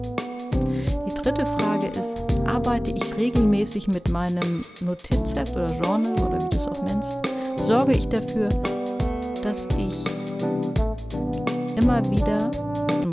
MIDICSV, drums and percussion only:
0, 0, Header, 1, 2, 480
1, 0, Start_track
1, 0, Tempo, 705882
1, 1559, Time_signature, 4, 2, 24, 8
1, 8868, End_track
2, 0, Start_track
2, 0, Title_t, "Drums"
2, 24, Note_on_c, 9, 42, 47
2, 92, Note_off_c, 9, 42, 0
2, 121, Note_on_c, 9, 42, 78
2, 122, Note_on_c, 9, 37, 93
2, 189, Note_off_c, 9, 42, 0
2, 190, Note_off_c, 9, 37, 0
2, 268, Note_on_c, 9, 42, 46
2, 336, Note_off_c, 9, 42, 0
2, 354, Note_on_c, 9, 42, 74
2, 359, Note_on_c, 9, 36, 88
2, 422, Note_off_c, 9, 42, 0
2, 427, Note_off_c, 9, 36, 0
2, 511, Note_on_c, 9, 42, 42
2, 579, Note_off_c, 9, 42, 0
2, 594, Note_on_c, 9, 36, 80
2, 601, Note_on_c, 9, 42, 79
2, 662, Note_off_c, 9, 36, 0
2, 669, Note_off_c, 9, 42, 0
2, 748, Note_on_c, 9, 42, 43
2, 816, Note_off_c, 9, 42, 0
2, 840, Note_on_c, 9, 42, 71
2, 908, Note_off_c, 9, 42, 0
2, 993, Note_on_c, 9, 42, 51
2, 1061, Note_off_c, 9, 42, 0
2, 1083, Note_on_c, 9, 37, 98
2, 1083, Note_on_c, 9, 42, 71
2, 1151, Note_off_c, 9, 37, 0
2, 1151, Note_off_c, 9, 42, 0
2, 1228, Note_on_c, 9, 42, 53
2, 1296, Note_off_c, 9, 42, 0
2, 1317, Note_on_c, 9, 42, 72
2, 1385, Note_off_c, 9, 42, 0
2, 1469, Note_on_c, 9, 42, 48
2, 1537, Note_off_c, 9, 42, 0
2, 1558, Note_on_c, 9, 36, 104
2, 1563, Note_on_c, 9, 42, 93
2, 1626, Note_off_c, 9, 36, 0
2, 1631, Note_off_c, 9, 42, 0
2, 1717, Note_on_c, 9, 42, 47
2, 1785, Note_off_c, 9, 42, 0
2, 1796, Note_on_c, 9, 42, 74
2, 1864, Note_off_c, 9, 42, 0
2, 1948, Note_on_c, 9, 42, 43
2, 2016, Note_off_c, 9, 42, 0
2, 2049, Note_on_c, 9, 42, 77
2, 2050, Note_on_c, 9, 37, 91
2, 2117, Note_off_c, 9, 42, 0
2, 2118, Note_off_c, 9, 37, 0
2, 2195, Note_on_c, 9, 42, 47
2, 2263, Note_off_c, 9, 42, 0
2, 2282, Note_on_c, 9, 36, 85
2, 2284, Note_on_c, 9, 42, 79
2, 2350, Note_off_c, 9, 36, 0
2, 2352, Note_off_c, 9, 42, 0
2, 2435, Note_on_c, 9, 42, 43
2, 2503, Note_off_c, 9, 42, 0
2, 2525, Note_on_c, 9, 42, 79
2, 2593, Note_off_c, 9, 42, 0
2, 2671, Note_on_c, 9, 42, 43
2, 2739, Note_off_c, 9, 42, 0
2, 2758, Note_on_c, 9, 36, 89
2, 2764, Note_on_c, 9, 42, 69
2, 2826, Note_off_c, 9, 36, 0
2, 2832, Note_off_c, 9, 42, 0
2, 2913, Note_on_c, 9, 42, 50
2, 2981, Note_off_c, 9, 42, 0
2, 3004, Note_on_c, 9, 37, 98
2, 3004, Note_on_c, 9, 42, 68
2, 3072, Note_off_c, 9, 37, 0
2, 3072, Note_off_c, 9, 42, 0
2, 3146, Note_on_c, 9, 42, 54
2, 3214, Note_off_c, 9, 42, 0
2, 3239, Note_on_c, 9, 42, 71
2, 3307, Note_off_c, 9, 42, 0
2, 3393, Note_on_c, 9, 42, 52
2, 3461, Note_off_c, 9, 42, 0
2, 3479, Note_on_c, 9, 36, 103
2, 3482, Note_on_c, 9, 42, 96
2, 3547, Note_off_c, 9, 36, 0
2, 3550, Note_off_c, 9, 42, 0
2, 3636, Note_on_c, 9, 42, 48
2, 3704, Note_off_c, 9, 42, 0
2, 3713, Note_on_c, 9, 42, 75
2, 3781, Note_off_c, 9, 42, 0
2, 3868, Note_on_c, 9, 42, 45
2, 3936, Note_off_c, 9, 42, 0
2, 3967, Note_on_c, 9, 42, 85
2, 3968, Note_on_c, 9, 37, 93
2, 4035, Note_off_c, 9, 42, 0
2, 4036, Note_off_c, 9, 37, 0
2, 4110, Note_on_c, 9, 42, 48
2, 4178, Note_off_c, 9, 42, 0
2, 4196, Note_on_c, 9, 42, 80
2, 4199, Note_on_c, 9, 36, 87
2, 4264, Note_off_c, 9, 42, 0
2, 4267, Note_off_c, 9, 36, 0
2, 4353, Note_on_c, 9, 42, 44
2, 4421, Note_off_c, 9, 42, 0
2, 4434, Note_on_c, 9, 36, 81
2, 4438, Note_on_c, 9, 42, 86
2, 4502, Note_off_c, 9, 36, 0
2, 4506, Note_off_c, 9, 42, 0
2, 4586, Note_on_c, 9, 42, 45
2, 4654, Note_off_c, 9, 42, 0
2, 4680, Note_on_c, 9, 42, 75
2, 4748, Note_off_c, 9, 42, 0
2, 4832, Note_on_c, 9, 42, 51
2, 4900, Note_off_c, 9, 42, 0
2, 4924, Note_on_c, 9, 37, 104
2, 4924, Note_on_c, 9, 42, 74
2, 4992, Note_off_c, 9, 37, 0
2, 4992, Note_off_c, 9, 42, 0
2, 5065, Note_on_c, 9, 42, 55
2, 5133, Note_off_c, 9, 42, 0
2, 5153, Note_on_c, 9, 42, 71
2, 5221, Note_off_c, 9, 42, 0
2, 5307, Note_on_c, 9, 42, 49
2, 5375, Note_off_c, 9, 42, 0
2, 5397, Note_on_c, 9, 36, 105
2, 5399, Note_on_c, 9, 42, 92
2, 5465, Note_off_c, 9, 36, 0
2, 5467, Note_off_c, 9, 42, 0
2, 5551, Note_on_c, 9, 42, 47
2, 5619, Note_off_c, 9, 42, 0
2, 5631, Note_on_c, 9, 42, 78
2, 5699, Note_off_c, 9, 42, 0
2, 5783, Note_on_c, 9, 42, 44
2, 5784, Note_on_c, 9, 36, 83
2, 5851, Note_off_c, 9, 42, 0
2, 5852, Note_off_c, 9, 36, 0
2, 5882, Note_on_c, 9, 37, 93
2, 5882, Note_on_c, 9, 42, 79
2, 5950, Note_off_c, 9, 37, 0
2, 5950, Note_off_c, 9, 42, 0
2, 6027, Note_on_c, 9, 42, 50
2, 6095, Note_off_c, 9, 42, 0
2, 6117, Note_on_c, 9, 42, 80
2, 6120, Note_on_c, 9, 36, 86
2, 6185, Note_off_c, 9, 42, 0
2, 6188, Note_off_c, 9, 36, 0
2, 6272, Note_on_c, 9, 42, 40
2, 6340, Note_off_c, 9, 42, 0
2, 6364, Note_on_c, 9, 42, 89
2, 6432, Note_off_c, 9, 42, 0
2, 6511, Note_on_c, 9, 42, 46
2, 6579, Note_off_c, 9, 42, 0
2, 6598, Note_on_c, 9, 36, 86
2, 6601, Note_on_c, 9, 42, 73
2, 6666, Note_off_c, 9, 36, 0
2, 6669, Note_off_c, 9, 42, 0
2, 6750, Note_on_c, 9, 42, 50
2, 6818, Note_off_c, 9, 42, 0
2, 6841, Note_on_c, 9, 42, 69
2, 6842, Note_on_c, 9, 37, 98
2, 6909, Note_off_c, 9, 42, 0
2, 6910, Note_off_c, 9, 37, 0
2, 6981, Note_on_c, 9, 42, 53
2, 7049, Note_off_c, 9, 42, 0
2, 7068, Note_on_c, 9, 42, 72
2, 7136, Note_off_c, 9, 42, 0
2, 7227, Note_on_c, 9, 42, 50
2, 7295, Note_off_c, 9, 42, 0
2, 7315, Note_on_c, 9, 42, 92
2, 7317, Note_on_c, 9, 36, 102
2, 7383, Note_off_c, 9, 42, 0
2, 7385, Note_off_c, 9, 36, 0
2, 7467, Note_on_c, 9, 42, 46
2, 7535, Note_off_c, 9, 42, 0
2, 7550, Note_on_c, 9, 42, 74
2, 7618, Note_off_c, 9, 42, 0
2, 7705, Note_on_c, 9, 42, 46
2, 7773, Note_off_c, 9, 42, 0
2, 7801, Note_on_c, 9, 42, 83
2, 7802, Note_on_c, 9, 37, 96
2, 7869, Note_off_c, 9, 42, 0
2, 7870, Note_off_c, 9, 37, 0
2, 7944, Note_on_c, 9, 42, 49
2, 8012, Note_off_c, 9, 42, 0
2, 8030, Note_on_c, 9, 42, 81
2, 8038, Note_on_c, 9, 36, 83
2, 8098, Note_off_c, 9, 42, 0
2, 8106, Note_off_c, 9, 36, 0
2, 8188, Note_on_c, 9, 42, 43
2, 8256, Note_off_c, 9, 42, 0
2, 8275, Note_on_c, 9, 36, 83
2, 8278, Note_on_c, 9, 42, 82
2, 8343, Note_off_c, 9, 36, 0
2, 8346, Note_off_c, 9, 42, 0
2, 8428, Note_on_c, 9, 42, 45
2, 8496, Note_off_c, 9, 42, 0
2, 8519, Note_on_c, 9, 42, 72
2, 8587, Note_off_c, 9, 42, 0
2, 8670, Note_on_c, 9, 42, 50
2, 8738, Note_off_c, 9, 42, 0
2, 8764, Note_on_c, 9, 37, 99
2, 8764, Note_on_c, 9, 42, 72
2, 8832, Note_off_c, 9, 37, 0
2, 8832, Note_off_c, 9, 42, 0
2, 8868, End_track
0, 0, End_of_file